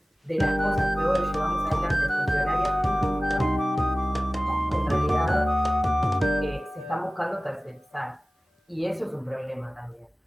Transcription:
0.38 808-style bass G1, synth keys G3 D4, soft synth lead G5, flute G6, cajon bass
0.42 synth keys A#4
0.59 flute F#6, cajon slap
0.78 808-style bass G1, flute G6, cajon bass
0.87 cajon slap
0.97 flute D#6, cajon slap
1.15 cajon slap
1.34 flute D6, cajon slap
1.53 cajon slap
1.71 808-style bass G1, flute D6, cajon bass
1.78 cajon slap
1.84 cajon slap
1.90 808-style bass G1, flute G6, cajon bass
2.09 soft synth lead F#5, flute F#6, cajon slap
2.28 808-style bass G1, flute G6, cajon bass
2.47 flute D#6, cajon slap
2.51 cajon slap
2.56 cajon slap
2.61 cajon slap
2.65 cajon slap
2.84 808-style bass G1, flute D6, cajon bass
3.01 808-style bass G1, synth keys G3 D4 A#4, cajon bass
3.09 cajon slap
3.15 cajon slap
3.21 soft synth lead G5, flute G6
3.31 cajon slap
3.38 808-style bass C2, synth keys C3 G3, soft synth lead G5, flute C6, cajon bass
3.43 synth keys D#4
3.59 flute D6, cajon slap
3.78 808-style bass C2, flute D#6, cajon bass
3.96 flute D6, cajon slap
4.15 cajon slap
4.34 flute C6, cajon slap
4.43 808-style bass D2
4.53 cajon slap
4.71 808-style bass C2, flute C6, cajon bass
4.78 cajon slap
4.84 synth keys D3, cajon slap
4.89 808-style bass D2, synth keys A3 F#4, flute D6, cajon bass
5.09 808-style bass D2, soft synth lead F#5, flute D6, cajon bass
5.28 808-style bass D2, flute F#6, cajon bass
5.34 cajon slap
5.46 flute D#6, cajon slap
5.53 cajon slap
5.56 cajon slap
5.59 cajon slap
5.65 cajon slap
5.84 808-style bass D2, flute D6, cajon bass
6.03 808-style bass F#2, cajon bass
6.12 cajon slap
6.21 808-style bass G1, synth keys G3 D4 A#4, soft synth lead D5, flute G6, cajon bass

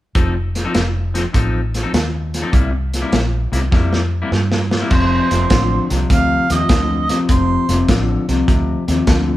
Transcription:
0.15 fingered electric bass F1, clean electric guitar F3 C4 D#4 A4, kick, closed hi-hat
0.35 muted clean electric guitar stroke
0.55 snare, closed hi-hat
0.65 clean electric guitar F3 C4 D#4 A4
0.75 fingered electric bass F1, snare, closed hi-hat
1.14 clean electric guitar F3 C4 D#4 A4, snare, closed hi-hat
1.24 muted clean electric guitar stroke
1.33 fingered electric bass A1, clean electric guitar F3 C4 D#4 A4, kick, closed hi-hat
1.74 snare, closed hi-hat
1.83 clean electric guitar F3 C4 D#4 A4
1.93 fingered electric bass D#2, muted clean electric guitar stroke, snare, closed hi-hat
2.34 snare, closed hi-hat
2.42 clean electric guitar F3 C4 D#4 A4
2.52 fingered electric bass C2, clean electric guitar C3 G3 A#3 E4, kick, closed hi-hat
2.72 muted clean electric guitar stroke
2.94 snare, closed hi-hat
3.02 clean electric guitar C3 G3 A#3 E4
3.12 fingered electric bass A#1, snare, closed hi-hat
3.52 fingered electric bass C2, clean electric guitar C3 G3 A#3 E4, snare, closed hi-hat
3.62 muted clean electric guitar stroke
3.71 fingered electric bass F2, clean electric guitar C3 G3 A#3 E4, kick, snare
3.93 snare
4.22 clean electric guitar C3 G3 A#3 E4
4.32 fingered electric bass G2, muted clean electric guitar stroke, snare
4.52 snare
4.71 snare
4.81 clean electric guitar C3 G3 A#3 E4
4.90 fingered electric bass F1, clean electric guitar F2 C3, harmonica C5, kick, snare, crash
5.31 fingered electric bass F1, clean electric guitar F2 C3, snare, closed hi-hat
5.50 fingered electric bass A1, clean electric guitar F2 D3, kick, snare, closed hi-hat
5.90 fingered electric bass C2, clean electric guitar F2 C3, snare, closed hi-hat
6.10 fingered electric bass D2, clean electric guitar F2 C3, harmonica F5, kick, snare, closed hi-hat
6.50 fingered electric bass D#2, clean electric guitar F2 C3, harmonica D#5, snare, closed hi-hat
6.69 fingered electric bass D2, clean electric guitar F2 D3, kick, snare, closed hi-hat
7.09 clean electric guitar F2 C3, harmonica D#5, snare, closed hi-hat
7.29 fingered electric bass F1, clean electric guitar F2 C3, harmonica C5, kick, snare, closed hi-hat
7.69 fingered electric bass F1, clean electric guitar F2 C3, snare, closed hi-hat
7.88 fingered electric bass A1, clean electric guitar F2 D3, kick, snare, closed hi-hat
8.29 fingered electric bass C2, clean electric guitar F2 C3, snare, closed hi-hat
8.48 fingered electric bass D2, clean electric guitar F2 C3, kick, snare, closed hi-hat
8.88 fingered electric bass D#2, clean electric guitar F2 C3, snare, closed hi-hat
9.07 fingered electric bass D2, clean electric guitar F2 D3, kick, snare, closed hi-hat

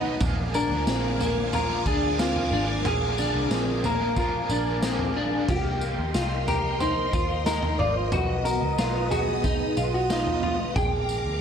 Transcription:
Already playing: picked electric bass B1, overdriven electric guitar F#3 B3 D#4 B4, string machine B3 D#5 F#5 D#6, clean electric guitar D#4
0.20 picked electric bass A#1, overdriven electric guitar A#2 D3 F3 A#3, string machine A#4 F5 G#5 D6, kick, floor tom, tambourine
0.24 overdriven electric guitar D4 G#4
0.54 clean electric guitar D4 A#4, tambourine
0.71 picked electric bass D2
0.87 picked electric bass A#1, clean electric guitar C4, snare, tambourine
1.20 clean electric guitar A#3, floor tom, tambourine
1.52 overdriven electric guitar F3 A#3 D4 G#4, clean electric guitar F4 A#4, floor tom, tambourine
1.86 picked electric bass D2, clean electric guitar D4 G#4, kick, tambourine
2.18 overdriven electric guitar F3 A#3 D4 G#4, clean electric guitar C4 F4, snare, tambourine
2.36 floor tom
2.51 picked electric bass G#1, clean electric guitar D4
2.84 picked electric bass A#1, overdriven electric guitar A#2 D3 F3 A#3 D4 G#4, clean electric guitar G#4, floor tom, tambourine
3.18 clean electric guitar D4, tambourine
3.34 picked electric bass C2
3.51 picked electric bass A#1, clean electric guitar C4, snare, tambourine
3.83 overdriven electric guitar F3 A#3 D4 G#4, clean electric guitar A#3 A#4, floor tom, tambourine
4.16 overdriven electric guitar F3 A#3 D4 G#4, clean electric guitar F4 A#4, kick, floor tom, tambourine
4.50 picked electric bass A#1, clean electric guitar D4, tambourine
4.82 overdriven electric guitar F3 A#3 D4 G#4, clean electric guitar C4, snare, tambourine
4.99 floor tom
5.17 clean electric guitar D4
5.49 picked electric bass C2, clean electric guitar G4, string machine A#4 D#5 G5 C6, kick, floor tom, crash, tambourine
5.81 tambourine
5.98 picked electric bass D#2
6.14 picked electric bass C2, clean electric guitar F4, snare, tambourine
6.48 clean electric guitar G4 A#4, floor tom, tambourine
6.80 clean electric guitar D#4 C5, floor tom, tambourine
7.13 picked electric bass D#2, clean electric guitar F4, kick, tambourine
7.46 clean electric guitar D#4 A#4, snare, tambourine
7.63 floor tom
7.79 picked electric bass G#1, clean electric guitar F4 D5, floor tom
7.95 clean electric guitar C5
8.12 picked electric bass B1, string machine B3 D#6, clean electric guitar F#4 B4, floor tom, tambourine
8.45 clean electric guitar A#4, tambourine
8.62 picked electric bass C#2
8.78 picked electric bass B1, clean electric guitar F4, snare, tambourine
9.11 clean electric guitar F#4 G#4, floor tom, tambourine
9.44 clean electric guitar D#4, kick, floor tom, tambourine
9.77 picked electric bass B1, clean electric guitar F4, tambourine
9.94 clean electric guitar F#4
10.10 clean electric guitar D#4 F4, snare, tambourine
10.27 floor tom
10.43 clean electric guitar F4, floor tom
10.76 picked electric bass A#1, clean electric guitar G#4 G5, string machine A#4 F5 A#5 D6, kick, floor tom, tambourine
11.09 tambourine
11.26 picked electric bass D2

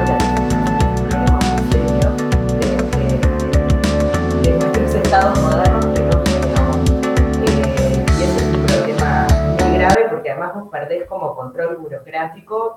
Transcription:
Already playing: slap bass B1, analog synth pad D3 A3 B3, tine electric piano B3 F#4 A4 D5, soft synth lead A5
0.07 closed hi-hat
0.20 slap bass B1, snare, closed hi-hat
0.37 clean electric guitar A3, closed hi-hat
0.50 slap bass A1, soft synth lead A5, muted clean electric guitar stroke, closed hi-hat
0.67 clean electric guitar F#3, closed hi-hat
0.80 slap bass B1, clean electric guitar E3, tine electric piano B3 F#4 A4 D5, kick, closed hi-hat
0.97 closed hi-hat
1.11 slap bass B1, soft synth lead F#5, muted clean electric guitar stroke, closed hi-hat
1.27 clean electric guitar F#3, kick, closed hi-hat
1.41 slap bass B1, soft synth lead F#5, muted clean electric guitar stroke, snare, closed hi-hat
1.58 clean electric guitar A3, closed hi-hat
1.71 slap bass C2, clean electric guitar F#3, tine electric piano B3 F#4 A4 D5, soft synth lead D5, kick, closed hi-hat
1.88 closed hi-hat
2.02 kick, closed hi-hat
2.18 tine electric piano B3 F#4 A4 D5, closed hi-hat
2.32 slap bass B1, clean electric guitar B3, kick, closed hi-hat
2.49 closed hi-hat
2.62 slap bass B1, muted clean electric guitar stroke, snare, closed hi-hat
2.79 clean electric guitar A3, closed hi-hat
2.93 slap bass C2, clean electric guitar B3, closed hi-hat
3.09 closed hi-hat
3.22 slap bass D2, analog synth pad A3 C4 F#4, tine electric piano C4 F#4 A4 D5, clean electric guitar D4, soft synth lead C5, kick, closed hi-hat
3.40 closed hi-hat
3.53 slap bass D2, soft synth lead D5, muted clean electric guitar stroke, kick, closed hi-hat
3.70 clean electric guitar F#3, kick, closed hi-hat
3.83 slap bass D2, muted clean electric guitar stroke, snare, closed hi-hat
4.00 clean electric guitar A3, closed hi-hat
4.13 slap bass E2, clean electric guitar F#3, tine electric piano C4 F#4 A4 D5, closed hi-hat
4.31 closed hi-hat
4.44 soft synth lead D5, kick, closed hi-hat
4.60 tine electric piano C4 F#4 A4 D5, closed hi-hat
4.74 slap bass D2, clean electric guitar B3, soft synth lead C5, closed hi-hat
4.91 closed hi-hat
5.05 slap bass D2, snare, closed hi-hat
5.21 clean electric guitar A3, closed hi-hat
5.35 slap bass C2, soft synth lead D5, muted clean electric guitar stroke, open hi-hat
5.52 clean electric guitar F#3, closed hi-hat
5.65 slap bass D2, clean electric guitar E3, tine electric piano C4 F#4 A4 D5, kick, closed hi-hat
5.82 closed hi-hat
5.96 slap bass D2, muted clean electric guitar stroke, closed hi-hat
6.12 clean electric guitar F#3, kick, closed hi-hat
6.26 slap bass D2, muted clean electric guitar stroke, snare, closed hi-hat
6.42 clean electric guitar A3, closed hi-hat
6.56 slap bass E2, clean electric guitar F#3, tine electric piano C4 F#4 A4 D5, kick, closed hi-hat
6.73 closed hi-hat
6.86 kick, closed hi-hat
7.03 tine electric piano C4 F#4 A4 D5, closed hi-hat
7.17 slap bass D2, clean electric guitar B3, kick, closed hi-hat
7.34 closed hi-hat
7.47 slap bass D2, muted clean electric guitar stroke, snare, closed hi-hat
7.64 clean electric guitar A3, closed hi-hat
7.77 slap bass C2, clean electric guitar B3, open hi-hat
7.94 closed hi-hat
8.07 slap bass D2, analog synth pad D3 F#3 A3 E4, tine electric piano D4 F#4 A4 E5, clean electric guitar D4, kick, closed hi-hat, crash, tambourine
8.24 analog polysynth F#3 E4 A4
8.38 slap bass D2, muted clean electric guitar stroke, closed hi-hat, tambourine
8.55 clean electric guitar F#3
8.68 analog polysynth F#3 E4 A4, soft synth lead D5, muted clean electric guitar stroke, snare, closed hi-hat, tambourine
8.85 clean electric guitar A3
8.98 slap bass D2, clean electric guitar F#3, soft synth lead F#5, closed hi-hat, tambourine
9.29 slap bass D2, soft synth lead E5, kick, closed hi-hat, tambourine
9.59 slap bass D2, clean electric guitar B3, tine electric piano D4 F#4 A4 B4, soft synth lead F#5, closed hi-hat, tambourine
9.89 slap bass D2, analog polysynth F#3 E4 A4, snare, closed hi-hat, tambourine

